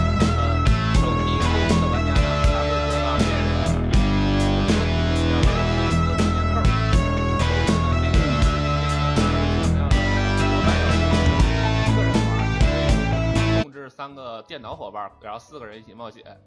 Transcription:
Already playing: E1 E2 E5
0.18 E1 E2, snare, closed hi-hat
0.66 A1 A2 A3, kick, closed hi-hat
0.94 E1 E2 C#5, kick, closed hi-hat
1.20 C#5
1.40 E1 E2 E3, closed hi-hat
1.46 B4
1.67 E1 E2 C#5, snare, closed hi-hat
1.95 E5
2.16 D2 D3 D4, kick, closed hi-hat
2.44 kick, closed hi-hat
2.90 closed hi-hat
3.18 E1 E2 E3, snare, closed hi-hat
3.65 E1 E2, closed hi-hat
3.93 G1 G2 G3, kick, closed hi-hat
4.40 closed hi-hat
4.68 E1 E2 E3, snare, closed hi-hat
5.16 closed hi-hat
5.43 E1 E2 E3 E5, kick, closed hi-hat
5.91 E1 E2, closed hi-hat
6.17 E1 E2, snare, closed hi-hat
6.65 A1 A2 A3, kick, closed hi-hat
6.93 E1 E2 C#5, kick, closed hi-hat
7.18 C#5
7.39 E1 E2 E3 B4, closed hi-hat
7.67 E1 E2 C#5, snare, closed hi-hat
7.93 E5
8.14 D2 D3 D4, kick, closed hi-hat
8.42 kick, closed hi-hat
8.89 closed hi-hat
9.16 E1 E2 E3, snare, closed hi-hat
9.63 E1 E2, closed hi-hat
9.91 G1 G2 G3 B5, kick, closed hi-hat
10.17 G5
10.37 E5, closed hi-hat
10.63 E1 E2 E3 G5, snare
10.89 E5, snare
11.11 B4, snare
11.26 floor tom
11.39 A1 A2 A3 A#4, kick, closed hi-hat
11.64 A4
11.86 A1 A2 B4, closed hi-hat
12.14 A1 A2 A4, snare, closed hi-hat
12.39 G4
12.61 D2 D3 D4 E4, kick, closed hi-hat
12.89 A1 A2 G4, kick, closed hi-hat
13.13 E4
13.35 A1 A2 A3 E4, closed hi-hat

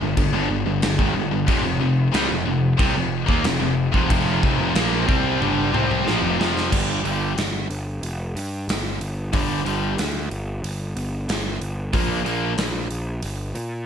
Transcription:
0.00 G1 G2 D3
0.17 G1 G2 D3, kick, crash
0.33 G1 G2 D3
0.49 G1 G2 D3
0.66 G1 G2 D3
0.82 G1 G2 D3, snare, crash
0.98 G#1 G#2 D#3, kick
1.14 G1 G2 D3
1.31 G1 G2 D3
1.46 F1 F2 C3, kick, crash
1.64 F1 F2 C3
1.79 F1 F2 C3
2.12 C2 C3 G3, snare, crash
2.29 F1 F2 C3
2.45 F1 F2 C3
2.78 C2 C3 G3, kick, crash
2.94 F1 F2 C3
3.26 D#2 D#3 A#3, kick
3.43 F1 F2 C3, snare, crash
3.60 F1 F2 C3
3.92 F1 F2 C3, kick
4.08 F1 F2 C3 F3, kick, crash
4.42 F1 F2 C3, kick
4.57 F1 F2 C3
4.74 A#1 A#2 F3 A#3, snare, crash
5.06 C2 C3 G3 C4, kick
5.39 G1 G2 D3 G3, high tom
5.72 C2 C3 G3 C4, mid tom
5.91 mid tom
6.06 A#1 A#2 F3, snare
6.22 F1 F2 C3
6.39 F1 F2 C3 F3, snare
6.57 snare
6.71 G1 G2 D3 G3, kick, crash
7.04 G1 G2 D3 G3, open hi-hat
7.38 G1, snare, open hi-hat
7.70 G1, open hi-hat
8.03 F1, open hi-hat
8.35 G2, open hi-hat
8.68 G1, snare, open hi-hat
9.01 G1, open hi-hat
9.33 G1 G2 D3 G3, kick, open hi-hat
9.65 G1 G2 D3 G3, open hi-hat
9.98 D2, snare, open hi-hat
10.30 G1, open hi-hat
10.63 G1, open hi-hat
10.96 G1, open hi-hat
11.28 G1, snare, open hi-hat
11.61 G1, open hi-hat
11.93 A#1 A#2 F3 A#3, kick, open hi-hat
12.25 A#1 A#2 F3 A#3, open hi-hat
12.58 A#1, snare, open hi-hat
12.91 A#1, open hi-hat
13.22 G1, open hi-hat
13.55 A#2, open hi-hat

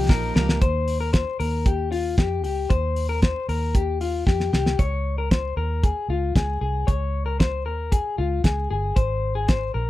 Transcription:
0.09 A#1 F3 A#3 D#4 G4 A#4, kick, snare
0.35 C#2 F3 A#3 D#4 G4 A#4, snare
0.49 snare
0.61 D#2 C5, kick, closed hi-hat
0.88 open hi-hat
1.00 A#4
1.13 C5, kick, snare, closed hi-hat
1.40 D#2 A#4, open hi-hat
1.66 G4, kick, closed hi-hat
1.92 F4, open hi-hat
2.18 F2 G4, kick, snare, closed hi-hat
2.44 C#2 G4, open hi-hat
2.70 D#2 C5, kick, closed hi-hat
2.96 open hi-hat
3.09 A#4
3.22 C5, kick, snare, closed hi-hat
3.49 D#2 A#4, open hi-hat
3.75 G4, kick, closed hi-hat
4.01 F4, open hi-hat
4.26 F2 G4, kick, snare
4.40 snare
4.53 C2 G4, snare
4.66 snare
4.79 C#2 C#5, kick, closed hi-hat
5.18 A#4
5.31 C5, kick, snare, closed hi-hat
5.57 D#2 A#4
5.83 G#4, kick, closed hi-hat
6.09 C#2 F4
6.36 C#2 G#4, kick, snare, closed hi-hat
6.61 C2 G#4
6.87 C#2 C#5, kick, closed hi-hat
7.26 A#4
7.40 C5, kick, snare, closed hi-hat
7.66 D#2 A#4
7.92 G#4, kick, closed hi-hat
8.18 C#2 F4
8.44 C#2 G#4, kick, snare, closed hi-hat
8.71 G1 G#4
8.96 G#1 C5, kick, closed hi-hat
9.35 G#4
9.48 C5, kick, snare, closed hi-hat
9.74 A#1 A#4

